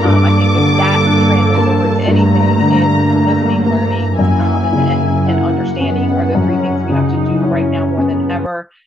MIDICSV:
0, 0, Header, 1, 5, 480
1, 0, Start_track
1, 0, Tempo, 1022147
1, 26, Time_signature, 4, 2, 24, 8
1, 1466, Tempo, 1079137
1, 3842, End_track
2, 0, Start_track
2, 0, Title_t, "Violin section"
2, 0, Program_c, 0, 48
2, 26, Note_on_c, 0, 86, 85
2, 735, Note_on_c, 0, 81, 65
2, 736, Note_off_c, 0, 86, 0
2, 974, Note_off_c, 0, 81, 0
2, 977, Note_on_c, 0, 82, 72
2, 1694, Note_off_c, 0, 82, 0
2, 1699, Note_on_c, 0, 82, 51
2, 1934, Note_off_c, 0, 82, 0
2, 1938, Note_on_c, 0, 80, 55
2, 2412, Note_off_c, 0, 80, 0
2, 2423, Note_on_c, 0, 78, 39
2, 3387, Note_off_c, 0, 78, 0
2, 3842, End_track
3, 0, Start_track
3, 0, Title_t, "Viola section"
3, 0, Program_c, 1, 48
3, 26, Note_on_c, 1, 58, 50
3, 26, Note_on_c, 1, 69, 53
3, 957, Note_off_c, 1, 58, 0
3, 957, Note_off_c, 1, 69, 0
3, 974, Note_on_c, 1, 57, 53
3, 974, Note_on_c, 1, 58, 48
3, 1922, Note_off_c, 1, 58, 0
3, 1923, Note_off_c, 1, 57, 0
3, 1941, Note_on_c, 1, 64, 36
3, 1942, Note_on_c, 1, 58, 33
3, 2413, Note_off_c, 1, 58, 0
3, 2413, Note_off_c, 1, 64, 0
3, 2425, Note_on_c, 1, 58, 38
3, 2648, Note_off_c, 1, 58, 0
3, 2663, Note_on_c, 1, 59, 41
3, 2899, Note_off_c, 1, 59, 0
3, 2904, Note_on_c, 1, 61, 41
3, 3146, Note_off_c, 1, 61, 0
3, 3149, Note_on_c, 1, 63, 37
3, 3388, Note_on_c, 1, 61, 37
3, 3389, Note_off_c, 1, 63, 0
3, 3629, Note_off_c, 1, 61, 0
3, 3630, Note_on_c, 1, 59, 35
3, 3842, Note_off_c, 1, 59, 0
3, 3842, End_track
4, 0, Start_track
4, 0, Title_t, "Felt piano"
4, 0, Program_c, 2, 0
4, 0, Control_c, 2, 64, 127
4, 21, Note_on_c, 2, 43, 45
4, 33, Control_c, 2, 64, 0
4, 114, Control_c, 2, 64, 127
4, 262, Note_on_c, 2, 50, 37
4, 496, Note_on_c, 2, 62, 39
4, 641, Note_off_c, 2, 50, 0
4, 736, Note_on_c, 2, 58, 35
4, 878, Note_off_c, 2, 62, 0
4, 954, Note_off_c, 2, 43, 0
4, 975, Note_on_c, 2, 43, 39
4, 1121, Note_off_c, 2, 58, 0
4, 1219, Note_on_c, 2, 50, 30
4, 1467, Note_on_c, 2, 62, 29
4, 1609, Note_off_c, 2, 50, 0
4, 1703, Note_on_c, 2, 58, 29
4, 1845, Note_off_c, 2, 62, 0
4, 1923, Note_off_c, 2, 43, 0
4, 1940, Note_on_c, 2, 42, 33
4, 1941, Note_off_c, 2, 58, 0
4, 1950, Control_c, 2, 64, 0
4, 2019, Control_c, 2, 64, 127
4, 2180, Note_on_c, 2, 49, 25
4, 2418, Note_on_c, 2, 64, 26
4, 2566, Note_off_c, 2, 49, 0
4, 2659, Note_on_c, 2, 61, 24
4, 2806, Note_off_c, 2, 64, 0
4, 2886, Note_off_c, 2, 42, 0
4, 2900, Note_on_c, 2, 42, 29
4, 3048, Note_off_c, 2, 61, 0
4, 3144, Note_on_c, 2, 49, 23
4, 3385, Note_on_c, 2, 64, 25
4, 3530, Note_off_c, 2, 49, 0
4, 3627, Note_on_c, 2, 61, 25
4, 3772, Note_off_c, 2, 64, 0
4, 3842, Note_off_c, 2, 42, 0
4, 3842, Note_off_c, 2, 61, 0
4, 3842, End_track
5, 0, Start_track
5, 0, Title_t, "Cello section"
5, 0, Program_c, 3, 48
5, 26, Note_on_c, 3, 43, 48
5, 1923, Note_off_c, 3, 43, 0
5, 1941, Note_on_c, 3, 42, 38
5, 3776, Note_off_c, 3, 42, 0
5, 3842, End_track
0, 0, End_of_file